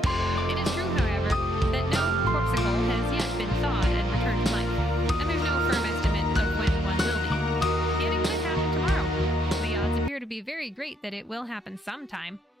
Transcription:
Already playing: clean electric guitar D#3 A3 C4
0.03 picked electric bass F1, overdriven electric guitar F2 C3 F3 A3 C4, clean electric guitar F2 G4, ambient pad F4 A4 C5 G5, harp C6, kick, crash
0.07 overdriven electric guitar G4
0.36 clean electric guitar C4, harp D6
0.66 clean electric guitar A3, snare, ride, tambourine
0.97 picked electric bass F1, clean electric guitar C4, overdriven electric guitar C4 G4, kick
1.01 overdriven electric guitar F3 A3
1.27 overdriven electric guitar F2 C3, clean electric guitar G4, kick, ride
1.31 overdriven electric guitar F3 A3, harp D#6
1.36 overdriven electric guitar G4
1.62 picked electric bass F1, clean electric guitar A3, kick
1.93 clean electric guitar G4, harp F6, snare, ride, tambourine
2.24 picked electric bass A1, clean electric guitar A3, harp C6
2.56 picked electric bass A#1, overdriven electric guitar A#2 F3 A#3 D4 F4, clean electric guitar A#2 F4, ambient pad A#4 D5 A#5, harp D6, ride
2.88 clean electric guitar D4
3.19 clean electric guitar A#3, snare, ride, tambourine
3.50 picked electric bass A#1, clean electric guitar D4, overdriven electric guitar D4 F4
3.55 overdriven electric guitar A#3
3.81 overdriven electric guitar A#2 F3 A#3 D4, clean electric guitar F4, kick, ride
3.85 overdriven electric guitar F4
4.12 picked electric bass A#1, clean electric guitar A#3, overdriven electric guitar D4 F4
4.18 overdriven electric guitar A#3
4.46 clean electric guitar F4, snare, ride, tambourine
4.78 picked electric bass D2, clean electric guitar A#3
5.06 picked electric bass D#2, overdriven electric guitar D#3 A#3, clean electric guitar F#4, ambient pad D#5, harp D#6, kick, ride
5.10 overdriven electric guitar D#4, ambient pad F#4
5.14 overdriven electric guitar F#4
5.40 clean electric guitar D#4, harp F6
5.72 clean electric guitar A#3, snare, ride, tambourine
6.04 picked electric bass D#2, clean electric guitar D#4, kick
6.35 overdriven electric guitar D#3 A#3 D#4 F#4, clean electric guitar F#4, harp F#6, kick, ride
6.66 picked electric bass D#2, clean electric guitar A#3, overdriven electric guitar D#4 F#4, kick
6.71 overdriven electric guitar A#3
6.99 clean electric guitar F#4, harp F#6, snare, ride, tambourine
7.30 picked electric bass D2, clean electric guitar A#3, harp D6
7.60 picked electric bass D#2, overdriven electric guitar D#3 A#3 D#4 F#4, clean electric guitar D#3 F#4, ambient pad D#5, harp D#6, ride
7.94 clean electric guitar D#4
8.24 clean electric guitar A#3, snare, ride, tambourine
8.55 picked electric bass D#2, clean electric guitar D#4, overdriven electric guitar D#4 F#4
8.61 overdriven electric guitar A#3
8.87 overdriven electric guitar D#3 A#3 D#4, clean electric guitar F#4, kick, ride
8.91 overdriven electric guitar F#4
9.18 picked electric bass D#2, clean electric guitar A#3, overdriven electric guitar D#4 F#4
9.24 overdriven electric guitar A#3
9.51 clean electric guitar F#4, snare, ride, tambourine
9.82 picked electric bass D#2, clean electric guitar A#3

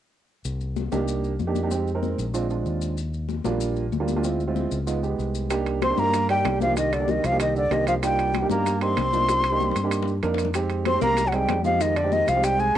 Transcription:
0.45 fingered electric bass C2, high conga, maracas
0.61 high conga, maracas
0.76 high conga, maracas
0.92 fingered electric bass C2, upright piano A#3 D4 D#4 G4, high conga, maracas
1.08 high conga, maracas
1.24 high conga, maracas
1.39 fingered electric bass F2, high conga, maracas
1.47 upright piano A#3 D4 D#4 G4
1.55 high conga, maracas
1.63 upright piano A#3 D4 D#4 G4
1.71 upright piano G#3 C4 D#4 G4, high conga, maracas
1.87 high conga, maracas
1.94 upright piano G#3 C4 D#4 A#4
2.03 high conga, maracas
2.18 fingered electric bass A#1, high conga, maracas
2.34 upright piano G#3 C4 D4 F4, maracas
2.50 upright piano G#3 C4 D4 F4, high conga, maracas
2.66 fingered electric bass D#2, high conga, maracas
2.81 high conga, maracas
2.97 high conga, maracas
3.13 high conga, maracas
3.29 high conga, maracas
3.44 fingered electric bass A#1, upright piano G3 A#3 D4 F4, high conga, maracas
3.61 high conga, maracas
3.76 high conga, maracas
3.92 fingered electric bass D2, high conga, maracas
4.00 upright piano G3 A#3 D4 F4
4.08 high conga, maracas
4.16 upright piano G3 A#3 D4 F4
4.24 upright piano G#3 C4 E4 F4, high conga, maracas
4.40 high conga, maracas
4.48 upright piano G#3 C4 E4 F4
4.56 high conga, maracas
4.72 fingered electric bass C#2, high conga, maracas
4.87 upright piano G#3 B3 D#4 F4, high conga, maracas
5.03 upright piano G#3 B3 D#4 G4, high conga, maracas
5.19 fingered electric bass C2, high conga, maracas
5.35 high conga, maracas
5.50 upright piano A#3 D4 D#4 G4, high bongo, high conga, high timbale, maracas
5.66 high conga, high timbale, maracas
5.82 tenor saxophone C4, flute C6, high bongo, high conga, high timbale, maracas
5.90 upright piano A#3 D4 D#4 G4
5.98 fingered electric bass G2, tenor saxophone A#3, flute A#5, high conga, maracas
6.14 high bongo, high conga, high timbale, maracas
6.29 tenor saxophone G3, upright piano A#3 D4 D#4 G4, flute G5, high timbale, maracas
6.45 fingered electric bass C2, high bongo, low bongo, high conga, high timbale, low timbale, maracas
6.60 tenor saxophone F3, upright piano A#3 D4 D#4 G4, flute F5, high conga, maracas
6.76 tenor saxophone D#3, flute D#5, high bongo, high conga, high timbale, maracas
6.92 tenor saxophone D3, flute D5, high bongo, high conga, high timbale, maracas
7.00 upright piano A#3 D4 D#4 G4
7.08 tenor saxophone D#3, flute D#5, high bongo, high conga, maracas
7.24 fingered electric bass C2, tenor saxophone F3, flute F5, high conga, high timbale, maracas
7.32 upright piano A#3 D4 D#4 G4
7.39 tenor saxophone D#3, flute D#5, high bongo, high conga, high timbale, maracas
7.55 tenor saxophone D3, flute D5, high bongo, high conga, maracas
7.71 fingered electric bass C2, tenor saxophone D#3, upright piano A#3 D4 D#4 G4, flute D#5, high bongo, low bongo, high conga, high timbale, low timbale, maracas
7.86 tenor saxophone F3, flute F5, high bongo, high conga, high timbale, maracas
8.02 tenor saxophone G3, upright piano A#3 D4 D#4 F4, flute G5, high bongo, high conga, high timbale, maracas
8.18 high conga, high timbale, maracas
8.34 high bongo, high conga, high timbale, maracas
8.42 upright piano A#3 D4 D#4 G4
8.49 fingered electric bass G2, tenor saxophone A#3, flute A#5, high conga, maracas
8.65 high bongo, high conga, high timbale, maracas
8.81 upright piano A#3 D4 D#4 G4, tenor saxophone C4, flute C6, high timbale, maracas
8.97 fingered electric bass C2, high bongo, low bongo, high conga, high timbale, maracas
9.12 upright piano A#3 D4 D#4 F4, high conga, maracas
9.28 high bongo, high conga, high timbale, maracas
9.40 high bongo
9.44 high conga, high timbale, maracas
9.50 upright piano A#3 D4 D#4 G4, high bongo
9.60 high bongo, high conga, maracas
9.71 low bongo
9.75 fingered electric bass G2, high conga, high timbale, maracas
9.84 upright piano A#3 D4 D#4 G4
9.91 high timbale, maracas
10.02 low bongo
10.07 maracas
10.23 fingered electric bass F2, upright piano A#3 D4 D#4 A#4, low bongo, high conga, high timbale, maracas
10.34 low bongo, high timbale
10.39 high conga, maracas
10.45 low bongo
10.54 upright piano G#3 C4 D#4 G4, high bongo, high conga, high timbale, maracas
10.69 high conga, high timbale, maracas
10.85 tenor saxophone C4, flute C6, high bongo, high conga, high timbale, maracas
10.94 upright piano G#3 C4 D#4 G4
11.01 fingered electric bass C2, tenor saxophone A#3, flute A#5, high conga, maracas
11.17 high bongo, high conga, high timbale, maracas
11.26 tenor saxophone F#3, flute F#5
11.32 tenor saxophone G3, upright piano G#3 C4 D#4 G#4, flute G5, high conga, high timbale, maracas
11.49 fingered electric bass F2, high bongo, low bongo, high conga, high timbale, low timbale, maracas
11.64 tenor saxophone F3, upright piano G#3 C4 D#4 G4, flute F5, high conga, maracas
11.80 tenor saxophone D#3, flute D#5, high bongo, high conga, high timbale, maracas
11.96 tenor saxophone D3, flute D5, high bongo, high conga, high timbale, maracas
12.04 upright piano G#3 C4 D#4 G4
12.12 tenor saxophone D#3, flute D#5, high bongo, high conga, maracas
12.28 fingered electric bass C2, tenor saxophone F3, flute F5, high conga, high timbale, maracas
12.36 upright piano G#3 C4 D#4 G4
12.43 tenor saxophone G3, flute G5, high bongo, high timbale, maracas
12.59 tenor saxophone G#3, flute G#5, high bongo, high conga, maracas

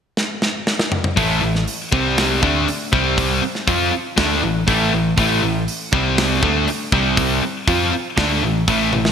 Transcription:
0.17 snare
0.42 snare
0.67 snare
0.79 snare
0.92 mid tom
1.04 mid tom
1.16 picked electric bass A1, distorted electric guitar A2 E3 A3, kick, open hi-hat
1.41 picked electric bass A1, distorted electric guitar A2 E3
1.55 snare
1.68 open hi-hat
1.92 picked electric bass C2, distorted electric guitar C3 G3 C4, kick
2.18 snare, open hi-hat
2.42 picked electric bass D2, distorted electric guitar D3 A3 D4, kick
2.67 muted distorted electric guitar stroke, muted picked electric bass stroke, muted overdriven electric guitar stroke, open hi-hat
2.92 picked electric bass C2, distorted electric guitar C3 G3 C4, kick
3.18 kick, open hi-hat
3.43 muted distorted electric guitar stroke, muted overdriven electric guitar stroke
3.55 snare
3.67 picked electric bass F2, distorted electric guitar F3 C4 F4, kick, open hi-hat
3.92 muted distorted electric guitar stroke, muted overdriven electric guitar stroke, muted picked electric bass stroke
4.17 picked electric bass D2, distorted electric guitar D3 A3 D4, kick, snare, open hi-hat
4.43 picked electric bass A1, distorted electric guitar A2 E3
4.67 picked electric bass A1, distorted electric guitar A2 E3 A3, kick, open hi-hat
4.93 picked electric bass A1, distorted electric guitar A2 E3
5.18 picked electric bass A1, distorted electric guitar A2 E3 A3, kick, open hi-hat
5.43 picked electric bass A1, distorted electric guitar A2 E3
5.68 open hi-hat
5.93 picked electric bass C2, distorted electric guitar C3 G3 C4, kick
6.18 snare, open hi-hat
6.43 picked electric bass D2, distorted electric guitar D3 A3 D4, kick
6.67 muted overdriven electric guitar stroke, muted distorted electric guitar stroke, open hi-hat
6.92 picked electric bass C2, distorted electric guitar C3 G3 C4, kick
7.17 kick, open hi-hat
7.43 muted overdriven electric guitar stroke, muted distorted electric guitar stroke
7.68 picked electric bass F2, distorted electric guitar F3 C4 F4, kick, open hi-hat
7.92 muted overdriven electric guitar stroke, muted distorted electric guitar stroke, muted picked electric bass stroke
8.17 picked electric bass D2, distorted electric guitar D3 A3 D4, kick, snare, open hi-hat
8.43 picked electric bass A1, distorted electric guitar A2 E3
8.68 picked electric bass A1, distorted electric guitar A2 E3 A3, kick, open hi-hat
8.93 picked electric bass A1, distorted electric guitar A2 E3, high tom
9.05 snare

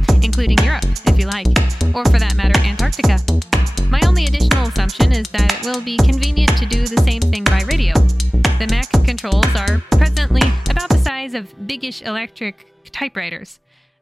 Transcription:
0.09 analog synth bass B1, kick, shaker
0.22 shaker
0.33 closed hi-hat
0.47 analog synth bass B1
0.58 finger snap, kick, shaker
0.82 analog synth bass F#1, closed hi-hat
0.96 shaker
1.07 analog synth bass A1, kick, shaker
1.21 shaker
1.32 closed hi-hat
1.45 analog synth bass B1, closed hi-hat
1.56 finger snap, kick, shaker
1.70 shaker
1.81 analog synth bass E2, closed hi-hat
2.05 analog synth bass B1, kick, shaker
2.19 shaker
2.30 closed hi-hat
2.43 analog synth bass B1
2.55 finger snap, kick, shaker
2.79 analog synth bass F#1, closed hi-hat
2.93 shaker
3.04 kick, shaker
3.17 shaker
3.28 analog synth bass E2, closed hi-hat
3.42 closed hi-hat
3.53 analog synth bass B1, finger snap, kick, shaker
3.66 shaker
3.77 analog synth bass F#1, closed hi-hat
4.02 analog synth bass B1, kick, shaker
4.16 shaker
4.27 closed hi-hat
4.40 analog synth bass B1, shaker
4.51 finger snap, kick, shaker
4.65 shaker
4.76 analog synth bass F#1, closed hi-hat
4.89 shaker
5.00 analog synth bass A1, kick, shaker
5.14 shaker
5.25 closed hi-hat
5.38 analog synth bass B1, closed hi-hat, shaker
5.50 finger snap, shaker
5.63 shaker
5.74 closed hi-hat
5.99 analog synth bass B1, kick, shaker
6.12 shaker
6.23 closed hi-hat
6.37 analog synth bass B1
6.48 finger snap, kick, shaker
6.73 analog synth bass F#1, closed hi-hat
6.86 shaker
6.97 kick, shaker
7.11 shaker
7.22 analog synth bass E2, closed hi-hat
7.35 closed hi-hat
7.46 analog synth bass B1, finger snap, kick, shaker
7.60 shaker
7.71 analog synth bass F#1, closed hi-hat
7.95 analog synth bass B1, kick, shaker
8.09 shaker
8.20 closed hi-hat
8.33 analog synth bass B1
8.45 finger snap, kick, shaker
8.69 analog synth bass F#1, closed hi-hat
8.83 shaker
8.94 analog synth bass A1, kick, shaker
9.07 shaker
9.18 closed hi-hat
9.32 analog synth bass B1, closed hi-hat
9.43 finger snap, kick, shaker
9.57 shaker
9.68 analog synth bass E2, closed hi-hat
9.92 analog synth bass B1, kick, shaker
10.06 shaker
10.17 closed hi-hat
10.30 analog synth bass B1
10.41 finger snap, kick, shaker
10.66 analog synth bass F#1, closed hi-hat
10.79 shaker
10.91 kick, shaker
11.04 shaker

